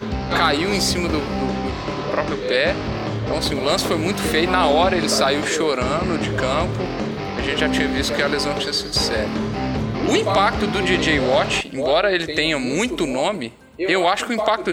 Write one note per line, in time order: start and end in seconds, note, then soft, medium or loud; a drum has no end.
0.00 0.10 D1 medium
0.10 0.48 C2 loud
0.10 0.49 C3 medium
0.10 0.50 G3 medium
0.10 0.50 C4 loud
0.10 kick loud
0.31 snare loud
0.31 crash medium
0.50 0.69 G1 loud
0.50 0.68 G2 loud
0.50 0.70 D3 loud
0.50 0.70 G3 loud
0.68 1.07 C2 medium
0.68 1.08 C3 loud
0.68 1.09 G3 loud
0.68 1.09 C4 loud
0.68 snare medium
0.90 floor tom medium
1.09 1.28 D1 medium
1.09 1.28 D2 medium
1.09 1.29 A2 loud
1.09 1.29 D3 loud
1.09 kick loud
1.09 snare loud
1.09 splash medium
1.09 crash medium
1.28 1.66 C2 loud
1.28 1.67 C3 loud
1.28 1.68 G3 loud
1.28 1.69 C4 loud
1.49 snare loud
1.49 crash medium
1.68 2.05 D1 loud
1.68 2.07 D2 loud
1.68 2.07 A2 loud
1.68 2.07 D3 medium
1.68 kick loud
1.68 crash loud
1.88 snare loud
1.88 crash medium
2.07 2.26 G1 medium
2.07 2.27 G2 loud
2.07 2.27 D3 loud
2.07 2.28 G3 loud
2.27 2.46 D1 soft
2.27 muted distorted electric guitar stroke medium
2.27 snare loud
2.27 crash medium
2.65 2.86 G#1 medium
2.65 2.85 G#2 loud
2.65 2.86 D#3 loud
2.65 2.86 G#3 loud
2.65 kick loud
2.65 snare loud
2.65 crash medium
2.86 3.05 D1 loud
2.86 3.05 D2 medium
2.86 3.05 A2 loud
2.86 3.07 D3 loud
2.86 kick medium
3.06 3.24 D1 medium
3.06 3.22 D2 medium
3.06 3.22 A2 medium
3.06 snare loud
3.06 crash medium
3.26 3.44 C2 loud
3.26 3.45 C3 loud
3.26 3.46 G3 loud
3.26 3.46 C4 loud
3.46 3.64 D1 medium
3.46 3.62 D2 medium
3.46 3.62 A2 medium
3.46 kick loud
3.46 snare loud
3.46 crash medium
3.64 3.83 F1 loud
3.64 3.84 F2 loud
3.64 3.85 C3 loud
3.64 3.85 F3 loud
3.85 4.03 D1 medium
3.85 4.01 D2 medium
3.85 4.02 A2 medium
3.85 snare loud
3.85 crash medium
4.04 4.22 G1 medium
4.04 4.24 G2 medium
4.04 4.25 D3 medium
4.04 4.25 G3 medium
4.24 4.42 D1 medium
4.24 4.43 D2 loud
4.24 4.44 A2 loud
4.24 4.44 D3 loud
4.24 kick loud
4.24 snare loud
4.24 crash medium
4.43 4.80 C2 loud
4.43 4.83 C3 medium
4.43 4.83 G3 loud
4.43 4.84 C4 loud
4.63 snare loud
4.63 crash medium
4.83 5.20 D1 loud
4.83 5.21 D2 medium
4.83 5.22 A2 loud
4.83 5.21 D3 loud
4.83 kick loud
4.83 crash loud
5.03 snare loud
5.03 crash medium
5.21 5.40 G1 medium
5.21 5.41 G2 loud
5.21 5.42 D3 loud
5.21 5.42 G3 loud
5.41 5.60 D1 soft
5.41 muted distorted electric guitar stroke medium
5.41 snare loud
5.41 crash medium
5.81 6.00 G#1 loud
5.81 6.00 G#2 loud
5.81 6.01 D#3 loud
5.81 6.01 G#3 loud
5.81 kick loud
5.81 snare loud
5.81 crash medium
6.00 6.19 D1 loud
6.00 6.19 D2 loud
6.00 6.19 A2 loud
6.00 6.21 D3 loud
6.00 kick medium
6.20 6.39 D1 medium
6.20 6.36 D2 medium
6.20 6.36 A2 medium
6.20 snare loud
6.20 crash medium
6.38 6.58 C2 loud
6.38 6.59 C3 medium
6.38 6.59 G3 medium
6.38 6.60 C4 loud
6.59 6.77 D1 medium
6.59 6.76 D2 medium
6.59 6.75 A2 medium
6.59 kick loud
6.59 snare loud
6.59 crash medium
6.78 6.97 F1 loud
6.78 6.98 F2 medium
6.78 6.99 C3 loud
6.78 6.99 F3 loud
6.98 7.16 D1 medium
6.98 7.15 D2 medium
6.98 7.15 A2 medium
6.98 snare loud
6.98 crash medium
7.17 7.36 G1 medium
7.17 7.37 G2 medium
7.17 7.38 D3 medium
7.17 7.38 G3 medium
7.37 7.57 D1 loud
7.37 7.57 D2 medium
7.37 7.58 A2 loud
7.37 7.59 D3 loud
7.37 kick loud
7.37 snare loud
7.37 crash medium
7.57 7.95 C2 loud
7.57 7.97 C3 medium
7.57 7.97 G3 medium
7.57 7.98 C4 loud
7.78 snare loud
7.78 crash medium
7.97 8.34 D1 loud
7.97 8.34 D2 medium
7.97 8.35 A2 medium
7.97 8.34 D3 loud
7.97 kick loud
8.17 snare loud
8.17 crash medium
8.35 8.55 G1 loud
8.35 8.55 G2 loud
8.35 8.56 D3 loud
8.35 8.56 G3 loud
8.55 8.75 D1 soft
8.55 muted distorted electric guitar stroke medium
8.55 snare loud
8.55 crash medium
8.95 9.14 G#1 medium
8.95 9.14 G#2 medium
8.95 9.16 D#3 loud
8.95 9.16 G#3 loud
8.95 kick loud
8.95 snare loud
8.95 crash medium
9.15 9.34 D1 loud
9.15 9.34 D2 medium
9.15 9.35 A2 medium
9.15 9.36 D3 loud
9.15 kick medium
9.35 9.54 D1 medium
9.35 9.52 D2 medium
9.35 9.52 A2 medium
9.35 snare loud
9.35 crash medium
9.54 9.73 C2 loud
9.54 9.74 C3 loud
9.54 9.74 G3 loud
9.54 9.75 C4 loud
9.74 9.93 D1 medium
9.74 9.91 D2 medium
9.74 9.91 A2 medium
9.74 kick loud
9.74 snare loud
9.74 crash medium
9.94 10.13 F1 medium
9.94 10.14 F2 loud
9.94 10.14 C3 loud
9.94 10.15 F3 loud
10.14 10.33 D1 medium
10.14 10.30 D2 medium
10.14 10.30 A2 medium
10.14 snare loud
10.14 crash medium
10.33 10.52 G1 medium
10.33 10.53 G2 medium
10.33 10.54 D3 medium
10.33 10.54 G3 medium
10.54 10.72 D1 medium
10.54 10.73 D2 loud
10.54 10.73 A2 medium
10.54 10.74 D3 loud
10.54 kick loud
10.54 snare loud
10.54 crash medium
10.73 11.10 C2 loud
10.73 11.13 C3 loud
10.73 11.13 G3 loud
10.73 11.14 C4 loud
10.94 snare loud
10.94 crash medium
11.13 11.50 D1 loud
11.13 11.52 D2 loud
11.13 11.52 A2 medium
11.13 11.53 D3 loud
11.13 kick loud
11.13 crash loud
11.34 snare loud
11.34 crash medium
11.51 11.61 G1 loud
11.51 11.61 G2 loud
11.51 11.61 D3 loud
11.51 11.61 G3 loud